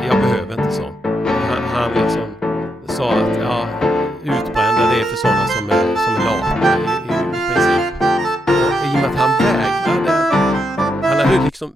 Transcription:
0.11 grand piano G1 G2 G3 A#3 D4 A4
0.57 grand piano D2 D3 G3 A#3 D4 A4
1.04 grand piano A1 A2 E3 A3 C#4 A4
1.25 grand piano E1 E2 E3 A3 C#4 A4
1.96 grand piano A1 A2 E3 A3 C#4 A4
2.42 grand piano E1 E2 E3 A3 C#4 A4
2.88 grand piano D2 D3 F3 C4 D4 A4
3.09 grand piano A1 A2 F3 C4 D4 A4
3.81 grand piano D2 D3 F3 C4 D4 A4
4.28 grand piano A1 A2 F3 C4 D4 A4, bandoneon F4 F5
4.55 bandoneon A4 A5
4.76 grand piano F2 F3 A3 C4 A4
5.01 bandoneon A#4 A#5
5.24 grand piano C2 C3 F3 A3 C4 A4, bandoneon A4 A5
5.49 bandoneon C5 C6
5.71 grand piano F2 F3 A3 C4 A4, bandoneon F4 F5
5.95 bandoneon A4 A5
6.16 grand piano C2 C3 F3 A3 C4 A4, bandoneon C5 C6
6.42 bandoneon A4 A5
6.46 grand piano D2
6.51 grand piano D#2
6.56 grand piano E2
6.61 grand piano F2 D3 F3 A3 C4 F4, bandoneon G4 G5
6.87 bandoneon A4 A5
7.08 grand piano F2 D3 F3 A3 C4 F4, bandoneon E4 E5
7.33 bandoneon F4 F5
7.55 grand piano F2 D3 F3 A3 C4 F4, bandoneon G4 G5
7.77 bandoneon F4 F5
8.00 grand piano F2 D3 F3 A3 C4 F4, bandoneon G4 G5
8.18 bandoneon A#5
8.24 bandoneon A4 A5
8.47 grand piano A#1 A#2 D3 F3 A#3 F4, bandoneon A#4 A#5
8.71 bandoneon G4 G5
8.94 grand piano F1 F2 D3 F3 A#3 F4, bandoneon F4 F5
9.17 bandoneon A4 A5
9.39 grand piano A#1 A#2 D3 F3 A#3 F4, bandoneon A#4 A#5
9.62 bandoneon G4 G5
9.85 grand piano F1 F2 D3 F3 A#3 F4, bandoneon F4 F5
10.07 bandoneon E4 E5
10.30 grand piano C2 C3 D3 G3 C4 E4, bandoneon D4 D5
10.53 bandoneon C4 C5
10.77 grand piano G1 G2 D3 G3 C4 E4, bandoneon D4 D5
11.02 bandoneon E4 E5
11.24 grand piano C2 C3 D3 G3 C4 E4, bandoneon C4 C5

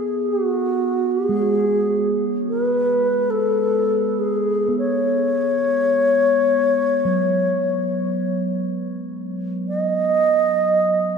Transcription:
Already playing: singing bowl B3, alto flute G#4
0.30 alto flute F#4
1.11 alto flute G#4
1.29 singing bowl G#3
2.49 alto flute B4
3.30 alto flute A4
4.19 alto flute G#4
4.68 singing bowl B3
4.78 alto flute C#5
7.05 singing bowl F#3
9.68 alto flute D#5

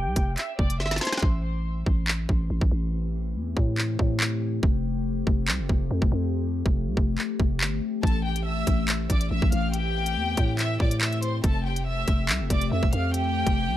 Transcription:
Already playing: violin section G4 G5
0.06 808-style bass C2
0.16 808-style bass F1, kick, closed hi-hat
0.37 violin section E5 E6, clap, closed hi-hat
0.59 808-style bass F1, violin section D5 D6, kick
0.70 closed hi-hat
0.80 808-style bass G1, violin section E5 E6, snare
0.86 snare
0.91 snare, closed hi-hat
0.96 snare, closed hi-hat
1.01 violin section C5 C6, snare
1.05 snare, closed hi-hat
1.12 snare, closed hi-hat
1.18 snare, closed hi-hat
1.23 808-style bass A1, ambient pad E3 A3 C4 G4, kick
1.86 808-style bass A1, kick
2.08 clap
2.29 808-style bass A1, kick
2.50 808-style bass A1
2.61 808-style bass A1, kick
2.72 808-style bass A1
3.35 808-style bass E2
3.57 808-style bass A2, kick
3.78 clap
3.99 808-style bass A2, kick
4.20 clap
4.63 808-style bass F1, ambient pad F3, kick
5.27 808-style bass F1, kick
5.48 808-style bass C2, clap
5.59 808-style bass F1
5.69 808-style bass F1, kick
5.91 808-style bass F2
6.02 808-style bass F1, kick
6.12 808-style bass F2
6.66 808-style bass F1, kick
6.87 808-style bass C2
6.97 808-style bass F1, kick
7.18 clap
7.40 808-style bass F1, kick
7.61 808-style bass G1, clap
8.03 808-style bass A1, ambient pad E3 C4, violin section A4 A5, kick
8.07 closed hi-hat
8.25 violin section G4 G5
8.36 closed hi-hat
8.46 violin section E5 E6
8.67 808-style bass A1, kick, closed hi-hat
8.88 clap, closed hi-hat
9.09 808-style bass A1, violin section D5 D6, kick, closed hi-hat
9.21 closed hi-hat
9.31 808-style bass A1, violin section E5 E6
9.42 808-style bass A1, kick
9.52 808-style bass A1, violin section F5 F6, closed hi-hat
9.73 violin section G4 G5, closed hi-hat
10.06 closed hi-hat
10.16 808-style bass E2
10.37 808-style bass A2, kick, closed hi-hat
10.59 violin section E5 E6, clap, closed hi-hat
10.80 808-style bass A2, violin section D5 D6, kick
10.91 closed hi-hat
11.01 violin section E5 E6, clap
11.13 closed hi-hat
11.22 violin section C5 C6, closed hi-hat
11.44 808-style bass F1, ambient pad F3 A3 G4, violin section A4 A5, kick, closed hi-hat
11.65 violin section G4 G5
11.76 closed hi-hat
11.87 violin section E5 E6
12.08 808-style bass F1, kick, closed hi-hat
12.29 808-style bass C2, clap, closed hi-hat
12.40 808-style bass F1
12.50 808-style bass F1, violin section D5 D6, kick, closed hi-hat
12.61 closed hi-hat
12.72 808-style bass F2, violin section E5 E6
12.83 808-style bass F1, kick
12.93 808-style bass F2, violin section F5 F6, closed hi-hat
13.13 violin section G4 G5, closed hi-hat
13.47 808-style bass F1, kick, closed hi-hat
13.68 808-style bass C2

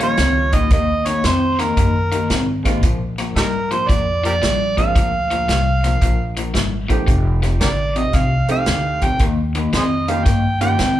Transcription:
Already playing: upright bass A#1
0.00 overdriven electric guitar D#3 A#3, upright piano G3 A#3 C#4 F4, harmonica C#5, closed hi-hat
0.17 upright bass C#2, overdriven electric guitar D#3 C4, snare, closed hi-hat
0.52 overdriven electric guitar D#3 A#3, harmonica D#5, kick, closed hi-hat
0.70 upright bass D#2, overdriven electric guitar D#3 A#3, harmonica D#5, kick, closed hi-hat
1.06 overdriven electric guitar D#3 A#3, harmonica C#5, snare, closed hi-hat
1.24 upright bass F2, overdriven electric guitar D#3 C4, harmonica C5, snare, closed hi-hat
1.59 overdriven electric guitar D#3 A#3, harmonica A#4, snare, closed hi-hat
1.77 upright bass F#2, overdriven electric guitar D#3 A#3, kick, closed hi-hat
2.12 overdriven electric guitar D#3 A#3, closed hi-hat
2.30 upright bass G#2, overdriven electric guitar D#3 C4, snare, closed hi-hat
2.63 overdriven electric guitar D#3 A#3, upright piano G#3 C4 D4 F4, kick, snare, closed hi-hat
2.83 upright bass A#2, overdriven electric guitar A#2 F3, kick, closed hi-hat
3.18 overdriven electric guitar A#2 F3, snare, closed hi-hat
3.36 upright bass G#2, overdriven electric guitar A#2 G3, harmonica D#4 G4 A#4, snare, closed hi-hat
3.71 overdriven electric guitar A#2 F3, harmonica C5, closed hi-hat
3.89 upright bass F2, overdriven electric guitar A#2 F3, harmonica D5, kick, snare, closed hi-hat
4.24 overdriven electric guitar A#2 F3, harmonica G4 A#4 D5, closed hi-hat
4.42 upright bass A#1, overdriven electric guitar A#2 G3, snare, closed hi-hat
4.76 overdriven electric guitar A#2 F3, upright piano G#3 C4 D4 F4, harmonica F5, kick, closed hi-hat
4.95 upright bass D2, overdriven electric guitar A#2 F3, kick, closed hi-hat
5.30 overdriven electric guitar A#2 F3, closed hi-hat
5.48 upright bass C2, overdriven electric guitar A#2 G3, snare, closed hi-hat
5.84 overdriven electric guitar A#2 F3, snare, closed hi-hat
6.01 upright bass A#1, overdriven electric guitar A#2 F3, kick, closed hi-hat
6.37 overdriven electric guitar A#2 F3, closed hi-hat
6.54 upright bass G#1, overdriven electric guitar A#2 G3, snare, closed hi-hat
6.88 overdriven electric guitar A#2 F3, upright piano A3 C4 D#4 G4, kick, closed hi-hat
7.07 upright bass F1, overdriven electric guitar F2 C3, kick, closed hi-hat
7.42 overdriven electric guitar F2 C3, snare, closed hi-hat
7.61 upright bass A1, overdriven electric guitar F2 D3, harmonica G4 A#4 D5, snare, closed hi-hat
7.96 overdriven electric guitar F2 C3, harmonica D#5, closed hi-hat
8.13 upright bass C2, overdriven electric guitar F2 C3, harmonica F5, kick, snare, closed hi-hat
8.48 overdriven electric guitar F2 C3, upright piano A3 C4 D#4 G4, harmonica F5, closed hi-hat
8.66 upright bass D2, overdriven electric guitar F2 D3, snare, closed hi-hat
9.01 overdriven electric guitar F2 C3, harmonica G5, kick, closed hi-hat
9.19 upright bass D#2, overdriven electric guitar D#3 A#3, kick, closed hi-hat
9.55 overdriven electric guitar D#3 A#3, closed hi-hat
9.73 upright bass F2, overdriven electric guitar D#3 C4, harmonica G#4 C5 D#5, snare, closed hi-hat
10.08 overdriven electric guitar D#3 A#3, upright piano A#3 C#4 F4 G4, harmonica F5, closed hi-hat
10.25 upright bass G2, overdriven electric guitar D#3 A#3, harmonica G5, kick, snare, closed hi-hat
10.60 overdriven electric guitar D#3 A#3, upright piano A#3 C#4 F4 G4, harmonica G5, closed hi-hat
10.79 upright bass G#2, overdriven electric guitar D#3 C4, snare, closed hi-hat

